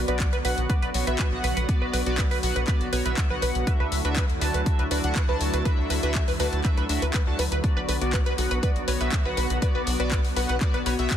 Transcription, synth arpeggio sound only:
0, 0, Header, 1, 2, 480
1, 0, Start_track
1, 0, Key_signature, 2, "minor"
1, 0, Tempo, 495868
1, 1633, Time_signature, 4, 2, 24, 8
1, 10812, End_track
2, 0, Start_track
2, 0, Title_t, "Synth arpeggio sound"
2, 0, Program_c, 0, 84
2, 77, Note_on_c, 0, 71, 77
2, 147, Note_off_c, 0, 71, 0
2, 317, Note_on_c, 0, 71, 82
2, 359, Note_off_c, 0, 71, 0
2, 433, Note_on_c, 0, 71, 74
2, 508, Note_off_c, 0, 71, 0
2, 673, Note_on_c, 0, 71, 78
2, 718, Note_off_c, 0, 71, 0
2, 798, Note_on_c, 0, 71, 79
2, 867, Note_off_c, 0, 71, 0
2, 1038, Note_on_c, 0, 71, 77
2, 1079, Note_off_c, 0, 71, 0
2, 1153, Note_on_c, 0, 71, 85
2, 1228, Note_off_c, 0, 71, 0
2, 1393, Note_on_c, 0, 71, 82
2, 1438, Note_off_c, 0, 71, 0
2, 1518, Note_on_c, 0, 71, 76
2, 1587, Note_off_c, 0, 71, 0
2, 1758, Note_on_c, 0, 71, 79
2, 1799, Note_off_c, 0, 71, 0
2, 1873, Note_on_c, 0, 71, 76
2, 1948, Note_off_c, 0, 71, 0
2, 2113, Note_on_c, 0, 71, 85
2, 2158, Note_off_c, 0, 71, 0
2, 2237, Note_on_c, 0, 71, 84
2, 2307, Note_off_c, 0, 71, 0
2, 2477, Note_on_c, 0, 71, 80
2, 2519, Note_off_c, 0, 71, 0
2, 2593, Note_on_c, 0, 71, 82
2, 2668, Note_off_c, 0, 71, 0
2, 2833, Note_on_c, 0, 71, 78
2, 2878, Note_off_c, 0, 71, 0
2, 2958, Note_on_c, 0, 71, 76
2, 3027, Note_off_c, 0, 71, 0
2, 3198, Note_on_c, 0, 71, 78
2, 3239, Note_off_c, 0, 71, 0
2, 3313, Note_on_c, 0, 71, 84
2, 3388, Note_off_c, 0, 71, 0
2, 3553, Note_on_c, 0, 71, 85
2, 3598, Note_off_c, 0, 71, 0
2, 3679, Note_on_c, 0, 71, 81
2, 3748, Note_off_c, 0, 71, 0
2, 3918, Note_on_c, 0, 71, 78
2, 3960, Note_off_c, 0, 71, 0
2, 4033, Note_on_c, 0, 71, 84
2, 4108, Note_off_c, 0, 71, 0
2, 4274, Note_on_c, 0, 71, 77
2, 4318, Note_off_c, 0, 71, 0
2, 4398, Note_on_c, 0, 71, 78
2, 4467, Note_off_c, 0, 71, 0
2, 4638, Note_on_c, 0, 71, 79
2, 4679, Note_off_c, 0, 71, 0
2, 4753, Note_on_c, 0, 71, 75
2, 4828, Note_off_c, 0, 71, 0
2, 4994, Note_on_c, 0, 71, 85
2, 5038, Note_off_c, 0, 71, 0
2, 5118, Note_on_c, 0, 71, 80
2, 5187, Note_off_c, 0, 71, 0
2, 5358, Note_on_c, 0, 71, 76
2, 5400, Note_off_c, 0, 71, 0
2, 5473, Note_on_c, 0, 71, 86
2, 5548, Note_off_c, 0, 71, 0
2, 5713, Note_on_c, 0, 71, 77
2, 5758, Note_off_c, 0, 71, 0
2, 5838, Note_on_c, 0, 71, 78
2, 5907, Note_off_c, 0, 71, 0
2, 6078, Note_on_c, 0, 71, 79
2, 6119, Note_off_c, 0, 71, 0
2, 6193, Note_on_c, 0, 71, 78
2, 6268, Note_off_c, 0, 71, 0
2, 6433, Note_on_c, 0, 71, 79
2, 6478, Note_off_c, 0, 71, 0
2, 6558, Note_on_c, 0, 71, 79
2, 6627, Note_off_c, 0, 71, 0
2, 6798, Note_on_c, 0, 71, 78
2, 6839, Note_off_c, 0, 71, 0
2, 6913, Note_on_c, 0, 71, 80
2, 6988, Note_off_c, 0, 71, 0
2, 7153, Note_on_c, 0, 71, 79
2, 7198, Note_off_c, 0, 71, 0
2, 7278, Note_on_c, 0, 71, 75
2, 7347, Note_off_c, 0, 71, 0
2, 7518, Note_on_c, 0, 71, 78
2, 7559, Note_off_c, 0, 71, 0
2, 7633, Note_on_c, 0, 71, 78
2, 7708, Note_off_c, 0, 71, 0
2, 7873, Note_on_c, 0, 71, 87
2, 7918, Note_off_c, 0, 71, 0
2, 7997, Note_on_c, 0, 71, 81
2, 8067, Note_off_c, 0, 71, 0
2, 8237, Note_on_c, 0, 71, 77
2, 8279, Note_off_c, 0, 71, 0
2, 8353, Note_on_c, 0, 71, 79
2, 8428, Note_off_c, 0, 71, 0
2, 8593, Note_on_c, 0, 71, 76
2, 8638, Note_off_c, 0, 71, 0
2, 8718, Note_on_c, 0, 71, 77
2, 8787, Note_off_c, 0, 71, 0
2, 8958, Note_on_c, 0, 71, 78
2, 8999, Note_off_c, 0, 71, 0
2, 9073, Note_on_c, 0, 71, 82
2, 9148, Note_off_c, 0, 71, 0
2, 9312, Note_on_c, 0, 71, 83
2, 9358, Note_off_c, 0, 71, 0
2, 9437, Note_on_c, 0, 71, 80
2, 9507, Note_off_c, 0, 71, 0
2, 9677, Note_on_c, 0, 71, 80
2, 9719, Note_off_c, 0, 71, 0
2, 9793, Note_on_c, 0, 71, 82
2, 9868, Note_off_c, 0, 71, 0
2, 10033, Note_on_c, 0, 71, 78
2, 10078, Note_off_c, 0, 71, 0
2, 10157, Note_on_c, 0, 71, 78
2, 10227, Note_off_c, 0, 71, 0
2, 10397, Note_on_c, 0, 71, 81
2, 10439, Note_off_c, 0, 71, 0
2, 10513, Note_on_c, 0, 71, 76
2, 10588, Note_off_c, 0, 71, 0
2, 10753, Note_on_c, 0, 71, 84
2, 10798, Note_off_c, 0, 71, 0
2, 10812, End_track
0, 0, End_of_file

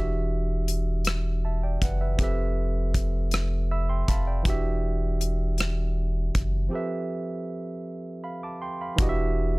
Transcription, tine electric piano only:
0, 0, Header, 1, 2, 480
1, 0, Start_track
1, 0, Tempo, 754717
1, 1392, Time_signature, 6, 3, 24, 8
1, 6097, End_track
2, 0, Start_track
2, 0, Title_t, "Tine electric piano"
2, 0, Program_c, 0, 4
2, 0, Note_on_c, 0, 52, 57
2, 0, Note_on_c, 0, 62, 58
2, 0, Note_on_c, 0, 66, 57
2, 0, Note_on_c, 0, 67, 52
2, 0, Note_on_c, 0, 76, 70
2, 54, Control_c, 0, 64, 127
2, 908, Note_off_c, 0, 76, 0
2, 921, Note_on_c, 0, 81, 49
2, 924, Note_on_c, 0, 76, 41
2, 1031, Note_off_c, 0, 81, 0
2, 1033, Note_off_c, 0, 76, 0
2, 1039, Note_on_c, 0, 79, 51
2, 1043, Note_on_c, 0, 74, 47
2, 1150, Note_off_c, 0, 79, 0
2, 1152, Note_off_c, 0, 74, 0
2, 1161, Note_on_c, 0, 78, 59
2, 1165, Note_on_c, 0, 71, 51
2, 1271, Note_off_c, 0, 78, 0
2, 1273, Note_off_c, 0, 71, 0
2, 1278, Note_on_c, 0, 76, 51
2, 1282, Note_on_c, 0, 71, 43
2, 1361, Note_off_c, 0, 52, 0
2, 1367, Note_off_c, 0, 62, 0
2, 1370, Note_off_c, 0, 66, 0
2, 1376, Note_off_c, 0, 67, 0
2, 1379, Note_on_c, 0, 53, 61
2, 1388, Note_on_c, 0, 60, 63
2, 1397, Note_on_c, 0, 67, 60
2, 1401, Control_c, 0, 64, 0
2, 1404, Note_off_c, 0, 71, 0
2, 1405, Note_on_c, 0, 69, 56
2, 1412, Note_on_c, 0, 71, 54
2, 1415, Note_off_c, 0, 76, 0
2, 1422, Note_on_c, 0, 76, 67
2, 1526, Control_c, 0, 64, 127
2, 2348, Note_off_c, 0, 76, 0
2, 2362, Note_on_c, 0, 76, 61
2, 2362, Note_on_c, 0, 88, 56
2, 2363, Note_on_c, 0, 83, 44
2, 2472, Note_off_c, 0, 83, 0
2, 2472, Note_off_c, 0, 88, 0
2, 2477, Note_on_c, 0, 84, 60
2, 2481, Note_on_c, 0, 79, 46
2, 2581, Note_off_c, 0, 76, 0
2, 2589, Note_off_c, 0, 84, 0
2, 2591, Note_off_c, 0, 79, 0
2, 2595, Note_on_c, 0, 81, 61
2, 2595, Note_on_c, 0, 83, 63
2, 2600, Note_on_c, 0, 77, 53
2, 2708, Note_off_c, 0, 83, 0
2, 2711, Note_off_c, 0, 77, 0
2, 2718, Note_on_c, 0, 74, 45
2, 2718, Note_on_c, 0, 79, 48
2, 2800, Note_off_c, 0, 53, 0
2, 2804, Note_off_c, 0, 60, 0
2, 2809, Note_off_c, 0, 67, 0
2, 2813, Note_off_c, 0, 69, 0
2, 2817, Note_off_c, 0, 71, 0
2, 2817, Note_off_c, 0, 81, 0
2, 2818, Note_on_c, 0, 52, 68
2, 2830, Note_on_c, 0, 62, 62
2, 2840, Control_c, 0, 64, 0
2, 2840, Note_on_c, 0, 66, 57
2, 2849, Note_on_c, 0, 67, 61
2, 2860, Note_on_c, 0, 76, 78
2, 2939, Control_c, 0, 64, 127
2, 2943, Note_off_c, 0, 74, 0
2, 2943, Note_off_c, 0, 79, 0
2, 4239, Note_off_c, 0, 52, 0
2, 4246, Note_off_c, 0, 62, 0
2, 4251, Note_off_c, 0, 66, 0
2, 4253, Note_on_c, 0, 53, 62
2, 4255, Note_off_c, 0, 67, 0
2, 4261, Note_off_c, 0, 76, 0
2, 4261, Note_on_c, 0, 60, 57
2, 4269, Note_on_c, 0, 67, 57
2, 4280, Control_c, 0, 64, 0
2, 4280, Note_on_c, 0, 69, 58
2, 4289, Note_on_c, 0, 71, 57
2, 4296, Note_on_c, 0, 76, 71
2, 4384, Control_c, 0, 64, 127
2, 5225, Note_off_c, 0, 76, 0
2, 5239, Note_on_c, 0, 83, 53
2, 5242, Note_on_c, 0, 77, 44
2, 5350, Note_off_c, 0, 83, 0
2, 5351, Note_off_c, 0, 77, 0
2, 5363, Note_on_c, 0, 86, 50
2, 5367, Note_on_c, 0, 81, 47
2, 5472, Note_off_c, 0, 86, 0
2, 5474, Note_off_c, 0, 81, 0
2, 5480, Note_on_c, 0, 84, 61
2, 5484, Note_on_c, 0, 79, 51
2, 5591, Note_off_c, 0, 84, 0
2, 5592, Note_off_c, 0, 79, 0
2, 5605, Note_on_c, 0, 83, 50
2, 5606, Note_on_c, 0, 77, 40
2, 5677, Note_off_c, 0, 53, 0
2, 5681, Note_off_c, 0, 60, 0
2, 5685, Note_off_c, 0, 67, 0
2, 5691, Note_off_c, 0, 69, 0
2, 5695, Note_off_c, 0, 71, 0
2, 5698, Note_on_c, 0, 52, 72
2, 5709, Note_on_c, 0, 62, 68
2, 5721, Control_c, 0, 64, 0
2, 5721, Note_on_c, 0, 66, 73
2, 5732, Note_on_c, 0, 67, 67
2, 5740, Note_on_c, 0, 75, 73
2, 5767, Note_off_c, 0, 75, 0
2, 5781, Note_on_c, 0, 76, 86
2, 5827, Note_off_c, 0, 83, 0
2, 5828, Note_off_c, 0, 77, 0
2, 5849, Control_c, 0, 64, 127
2, 6097, Note_off_c, 0, 52, 0
2, 6097, Note_off_c, 0, 62, 0
2, 6097, Note_off_c, 0, 66, 0
2, 6097, Note_off_c, 0, 67, 0
2, 6097, Note_off_c, 0, 76, 0
2, 6097, End_track
0, 0, End_of_file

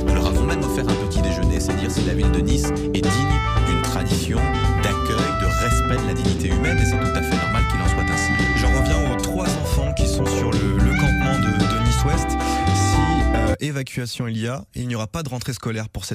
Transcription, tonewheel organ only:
0, 0, Header, 1, 2, 480
1, 0, Start_track
1, 0, Key_signature, 1, "minor"
1, 0, Tempo, 535236
1, 1278, Time_signature, 4, 2, 24, 8
1, 12144, End_track
2, 0, Start_track
2, 0, Title_t, "Tonewheel organ"
2, 0, Program_c, 0, 16
2, 0, Note_on_c, 0, 55, 81
2, 0, Note_on_c, 0, 62, 72
2, 0, Note_on_c, 0, 66, 93
2, 842, Note_off_c, 0, 55, 0
2, 843, Note_off_c, 0, 62, 0
2, 844, Note_off_c, 0, 66, 0
2, 1271, Note_on_c, 0, 55, 75
2, 1273, Note_on_c, 0, 62, 70
2, 1278, Note_on_c, 0, 66, 78
2, 1721, Note_off_c, 0, 55, 0
2, 1722, Note_off_c, 0, 62, 0
2, 1724, Note_off_c, 0, 66, 0
2, 1749, Note_on_c, 0, 55, 84
2, 1756, Note_on_c, 0, 62, 76
2, 1758, Note_on_c, 0, 66, 96
2, 1875, Note_off_c, 0, 55, 0
2, 1878, Note_off_c, 0, 62, 0
2, 1879, Note_off_c, 0, 66, 0
2, 1892, Note_on_c, 0, 55, 77
2, 1896, Note_on_c, 0, 62, 72
2, 1899, Note_on_c, 0, 69, 92
2, 2769, Note_off_c, 0, 55, 0
2, 2770, Note_off_c, 0, 62, 0
2, 2772, Note_off_c, 0, 69, 0
2, 3201, Note_on_c, 0, 59, 58
2, 3205, Note_on_c, 0, 60, 59
2, 3211, Note_on_c, 0, 67, 73
2, 3646, Note_off_c, 0, 59, 0
2, 3649, Note_off_c, 0, 60, 0
2, 3651, Note_off_c, 0, 67, 0
2, 3684, Note_on_c, 0, 59, 84
2, 3685, Note_on_c, 0, 60, 76
2, 3690, Note_on_c, 0, 67, 94
2, 3802, Note_off_c, 0, 59, 0
2, 3804, Note_off_c, 0, 60, 0
2, 3806, Note_off_c, 0, 67, 0
2, 3813, Note_on_c, 0, 59, 70
2, 3815, Note_on_c, 0, 60, 65
2, 3819, Note_on_c, 0, 67, 73
2, 4689, Note_off_c, 0, 59, 0
2, 4690, Note_off_c, 0, 60, 0
2, 4692, Note_off_c, 0, 67, 0
2, 5122, Note_on_c, 0, 59, 60
2, 5125, Note_on_c, 0, 60, 58
2, 5129, Note_on_c, 0, 67, 74
2, 5567, Note_off_c, 0, 59, 0
2, 5569, Note_off_c, 0, 60, 0
2, 5570, Note_off_c, 0, 67, 0
2, 5602, Note_on_c, 0, 59, 83
2, 5607, Note_on_c, 0, 60, 81
2, 5608, Note_on_c, 0, 67, 101
2, 5717, Note_off_c, 0, 59, 0
2, 5723, Note_off_c, 0, 60, 0
2, 5725, Note_off_c, 0, 67, 0
2, 5728, Note_on_c, 0, 59, 79
2, 5734, Note_on_c, 0, 60, 78
2, 5738, Note_on_c, 0, 67, 89
2, 6606, Note_off_c, 0, 59, 0
2, 6609, Note_off_c, 0, 60, 0
2, 6611, Note_off_c, 0, 67, 0
2, 7037, Note_on_c, 0, 55, 62
2, 7041, Note_on_c, 0, 62, 61
2, 7045, Note_on_c, 0, 78, 70
2, 7484, Note_off_c, 0, 55, 0
2, 7486, Note_off_c, 0, 62, 0
2, 7488, Note_off_c, 0, 78, 0
2, 7517, Note_on_c, 0, 55, 70
2, 7520, Note_on_c, 0, 66, 77
2, 7522, Note_on_c, 0, 62, 69
2, 7639, Note_off_c, 0, 55, 0
2, 7640, Note_off_c, 0, 66, 0
2, 7641, Note_off_c, 0, 62, 0
2, 7653, Note_on_c, 0, 55, 83
2, 7656, Note_on_c, 0, 62, 78
2, 7661, Note_on_c, 0, 78, 89
2, 8527, Note_off_c, 0, 55, 0
2, 8529, Note_off_c, 0, 62, 0
2, 8531, Note_off_c, 0, 78, 0
2, 8958, Note_on_c, 0, 55, 77
2, 8960, Note_on_c, 0, 62, 72
2, 8966, Note_on_c, 0, 67, 80
2, 9403, Note_off_c, 0, 55, 0
2, 9404, Note_off_c, 0, 62, 0
2, 9407, Note_off_c, 0, 67, 0
2, 9439, Note_on_c, 0, 55, 80
2, 9443, Note_on_c, 0, 62, 74
2, 9449, Note_on_c, 0, 66, 97
2, 9552, Note_off_c, 0, 55, 0
2, 9557, Note_off_c, 0, 62, 0
2, 9562, Note_on_c, 0, 55, 75
2, 9564, Note_off_c, 0, 66, 0
2, 9567, Note_on_c, 0, 62, 74
2, 9568, Note_on_c, 0, 54, 88
2, 10441, Note_off_c, 0, 55, 0
2, 10443, Note_off_c, 0, 62, 0
2, 10444, Note_off_c, 0, 54, 0
2, 10876, Note_on_c, 0, 59, 63
2, 10877, Note_on_c, 0, 62, 57
2, 10885, Note_on_c, 0, 64, 72
2, 11321, Note_off_c, 0, 59, 0
2, 11322, Note_off_c, 0, 62, 0
2, 11326, Note_off_c, 0, 64, 0
2, 11358, Note_on_c, 0, 59, 71
2, 11366, Note_on_c, 0, 62, 64
2, 11367, Note_on_c, 0, 64, 84
2, 11476, Note_off_c, 0, 64, 0
2, 11477, Note_off_c, 0, 62, 0
2, 11478, Note_off_c, 0, 59, 0
2, 11487, Note_on_c, 0, 64, 87
2, 11488, Note_on_c, 0, 62, 73
2, 11489, Note_on_c, 0, 59, 85
2, 12144, Note_off_c, 0, 59, 0
2, 12144, Note_off_c, 0, 62, 0
2, 12144, Note_off_c, 0, 64, 0
2, 12144, End_track
0, 0, End_of_file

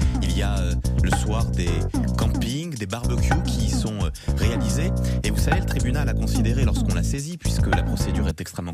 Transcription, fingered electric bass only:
0, 0, Header, 1, 2, 480
1, 0, Start_track
1, 0, Tempo, 550459
1, 17, Time_signature, 4, 2, 24, 8
1, 7246, End_track
2, 0, Start_track
2, 0, Title_t, "Fingered electric bass"
2, 0, Program_c, 0, 33
2, 15, Note_on_c, 0, 35, 106
2, 673, Note_off_c, 0, 35, 0
2, 736, Note_on_c, 0, 35, 88
2, 1393, Note_off_c, 0, 35, 0
2, 1454, Note_on_c, 0, 30, 105
2, 1616, Note_off_c, 0, 30, 0
2, 1694, Note_on_c, 0, 35, 78
2, 2112, Note_off_c, 0, 35, 0
2, 2650, Note_on_c, 0, 35, 89
2, 3310, Note_off_c, 0, 35, 0
2, 3732, Note_on_c, 0, 37, 98
2, 3815, Note_off_c, 0, 37, 0
2, 3854, Note_on_c, 0, 35, 94
2, 4512, Note_off_c, 0, 35, 0
2, 4579, Note_on_c, 0, 33, 92
2, 6195, Note_off_c, 0, 33, 0
2, 6498, Note_on_c, 0, 33, 94
2, 6914, Note_off_c, 0, 33, 0
2, 6974, Note_on_c, 0, 37, 101
2, 7246, Note_off_c, 0, 37, 0
2, 7246, End_track
0, 0, End_of_file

